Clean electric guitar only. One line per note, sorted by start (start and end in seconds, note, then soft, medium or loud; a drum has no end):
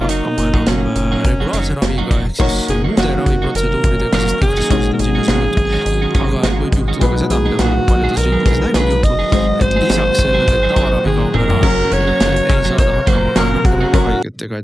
0.09 0.29 F#3 medium
0.09 0.25 A#3 medium
0.09 0.24 D#4 medium
0.09 0.24 F#4 medium
0.25 muted clean electric guitar stroke soft
0.38 muted clean electric guitar stroke soft
0.54 0.66 F#3 soft
0.54 0.66 A#3 medium
0.54 0.67 D#4 medium
0.54 0.67 F#4 medium
0.67 0.87 F#3 medium
0.67 0.83 A#3 medium
0.67 0.82 D#4 medium
0.67 0.82 F#4 medium
0.83 muted clean electric guitar stroke soft
0.96 muted clean electric guitar stroke soft
1.12 1.23 F#3 soft
1.12 1.24 A#3 soft
1.12 1.24 D#4 medium
1.12 1.24 F#4 medium
1.25 muted clean electric guitar stroke soft
1.40 1.52 F#3 soft
1.40 1.53 A#3 soft
1.40 1.53 D#4 soft
1.40 1.54 F#4 medium
1.53 1.73 F#3 medium
1.53 1.69 A#3 medium
1.53 1.69 D#4 medium
1.53 1.68 F#4 medium
1.69 muted clean electric guitar stroke soft
1.82 muted clean electric guitar stroke soft
1.98 2.10 F#3 medium
1.98 2.10 A#3 medium
1.98 2.11 D#4 medium
1.98 2.11 F#4 medium
2.11 2.27 F#3 medium
2.11 2.27 A#3 medium
2.11 2.26 D#4 medium
2.11 2.26 F#4 medium
2.27 muted clean electric guitar stroke soft
2.40 2.60 F#3 medium
2.40 2.55 A#3 medium
2.40 2.55 D#4 medium
2.40 2.54 F#4 medium
2.55 muted clean electric guitar stroke soft
2.69 muted clean electric guitar stroke soft
2.84 2.96 F#3 soft
2.84 2.96 A#3 medium
2.84 2.97 D#4 medium
2.84 2.97 F#4 medium
2.97 3.17 F#3 medium
2.97 3.13 A#3 medium
2.97 3.13 D#4 medium
2.97 3.12 F#4 medium
3.13 muted clean electric guitar stroke soft
3.26 muted clean electric guitar stroke soft
3.42 3.54 F#3 soft
3.42 3.54 A#3 medium
3.42 3.54 D#4 medium
3.42 3.55 F#4 medium
3.55 muted clean electric guitar stroke soft
3.71 muted clean electric guitar stroke soft
4.00 muted clean electric guitar stroke soft
4.13 4.33 F#3 medium
4.13 4.29 A#3 medium
4.13 4.28 D#4 medium
4.13 4.28 F#4 loud
4.29 muted clean electric guitar stroke soft
4.42 muted clean electric guitar stroke soft
4.57 4.70 F#3 soft
4.57 4.70 A#3 medium
4.57 4.71 D#4 medium
4.57 4.70 F#4 medium
4.70 4.90 D#3 medium
4.70 4.86 G#3 medium
4.70 4.86 C#4 medium
4.70 4.85 F#4 medium
4.86 muted clean electric guitar stroke soft
4.99 muted clean electric guitar stroke soft
5.15 5.27 D#3 soft
5.15 5.27 G#3 medium
5.15 5.28 C#4 medium
5.15 5.28 F#4 medium
5.28 5.48 D#3 medium
5.28 5.44 G#3 medium
5.28 5.43 C#4 medium
5.28 5.43 F#4 medium
5.44 muted clean electric guitar stroke soft
5.57 muted clean electric guitar stroke soft
5.73 5.85 D#3 medium
5.73 5.85 G#3 medium
5.73 5.85 C#4 medium
5.73 5.86 F#4 medium
5.86 muted clean electric guitar stroke soft
6.02 6.13 D#3 soft
6.02 6.14 G#3 soft
6.02 6.14 C#4 medium
6.02 6.15 F#4 medium
6.15 6.35 D#3 medium
6.15 6.30 G#3 medium
6.15 6.30 C#4 medium
6.15 6.29 F#4 medium
6.31 muted clean electric guitar stroke medium
6.43 6.63 D#3 medium
6.43 6.59 G#3 medium
6.43 6.59 C#4 medium
6.43 6.58 F#4 medium
6.59 muted clean electric guitar stroke soft
6.72 muted clean electric guitar stroke soft
6.88 7.00 D#3 medium
6.88 7.01 G#3 medium
6.88 7.01 C#4 medium
6.88 7.02 F#4 medium
7.01 7.21 F#3 medium
7.01 7.16 B3 medium
7.01 7.16 D#4 medium
7.01 7.16 G#4 medium
7.17 muted clean electric guitar stroke soft
7.30 muted clean electric guitar stroke soft
7.46 7.57 F#3 medium
7.46 7.58 B3 medium
7.46 7.58 D#4 medium
7.46 7.59 G#4 medium
7.59 7.79 F#3 medium
7.59 7.75 B3 medium
7.59 7.74 D#4 medium
7.59 7.73 G#4 medium
7.75 muted clean electric guitar stroke soft
7.88 muted clean electric guitar stroke soft
8.04 8.15 F#3 medium
8.04 8.16 B3 medium
8.04 8.16 D#4 medium
8.04 8.16 G#4 medium
8.16 muted clean electric guitar stroke soft
8.32 8.44 F#3 soft
8.32 8.45 B3 medium
8.32 8.45 D#4 medium
8.32 8.45 G#4 medium
8.45 8.65 F#3 medium
8.45 8.61 B3 medium
8.45 8.60 D#4 loud
8.45 8.60 G#4 loud
8.61 muted clean electric guitar stroke soft
8.74 8.94 F#3 medium
8.74 8.90 B3 medium
8.74 8.90 D#4 medium
8.74 8.89 G#4 medium
8.90 muted clean electric guitar stroke medium
9.03 muted clean electric guitar stroke soft
9.19 9.30 F#3 soft
9.19 9.32 B3 soft
9.19 9.31 D#4 medium
9.19 9.32 G#4 medium
9.32 9.52 F#3 medium
9.32 9.47 C4 medium
9.32 9.47 D#4 medium
9.32 9.46 G#4 medium
9.48 muted clean electric guitar stroke medium
9.60 muted clean electric guitar stroke soft
9.76 9.88 F#3 soft
9.76 9.88 C4 medium
9.76 9.89 D#4 medium
9.76 9.89 G#4 medium
9.89 10.09 F#3 medium
9.89 10.05 C4 medium
9.89 10.05 D#4 medium
9.89 10.04 G#4 medium
10.05 muted clean electric guitar stroke medium
10.18 muted clean electric guitar stroke soft
10.34 10.46 F#3 soft
10.34 10.46 C4 soft
10.34 10.47 D#4 medium
10.34 10.47 G#4 medium
10.47 muted clean electric guitar stroke soft
10.63 10.75 F#3 soft
10.63 10.75 C4 soft
10.63 10.76 D#4 medium
10.63 10.76 G#4 medium
10.76 10.96 F#3 medium
10.76 10.92 C4 medium
10.76 10.91 D#4 medium
10.76 10.91 G#4 medium
10.92 muted clean electric guitar stroke soft
11.05 muted clean electric guitar stroke soft
11.21 muted clean electric guitar stroke soft
11.34 11.50 F#3 medium
11.34 11.49 C4 medium
11.34 11.49 D#4 medium
11.34 11.48 G#4 medium
11.49 11.61 F#3 soft
11.49 11.63 C4 medium
11.49 11.63 D#4 medium
11.49 11.63 G#4 medium
11.63 11.83 F#3 medium
11.63 11.78 A#3 medium
11.63 11.78 C#4 loud
11.63 11.77 F#4 medium
11.79 muted clean electric guitar stroke soft
11.92 muted clean electric guitar stroke soft
12.07 12.19 F#3 medium
12.07 12.20 A#3 medium
12.07 12.20 C#4 medium
12.07 12.21 F#4 medium
12.20 12.40 F#3 medium
12.20 12.36 A#3 medium
12.20 12.36 C#4 medium
12.20 12.35 F#4 medium
12.36 muted clean electric guitar stroke soft
12.49 muted clean electric guitar stroke soft
12.65 12.77 F#3 medium
12.65 12.77 A#3 medium
12.65 12.78 C#4 medium
12.65 12.78 F#4 medium
12.78 muted clean electric guitar stroke soft
12.94 muted clean electric guitar stroke medium
13.07 13.27 F#3 medium
13.07 13.23 A#3 medium
13.07 13.22 C#4 medium
13.07 13.22 F#4 medium
13.23 muted clean electric guitar stroke soft
13.36 13.56 F#3 medium
13.36 13.52 A#3 medium
13.36 13.51 C#4 medium
13.36 13.51 F#4 loud
13.52 muted clean electric guitar stroke soft
13.65 muted clean electric guitar stroke soft
13.81 13.92 F#3 medium
13.81 13.93 A#3 medium
13.81 13.94 C#4 medium
13.81 13.94 F#4 medium
13.94 14.14 F#3 medium
13.94 14.09 A#3 medium
13.94 14.09 C#4 medium
13.94 14.08 F#4 medium
14.10 muted clean electric guitar stroke soft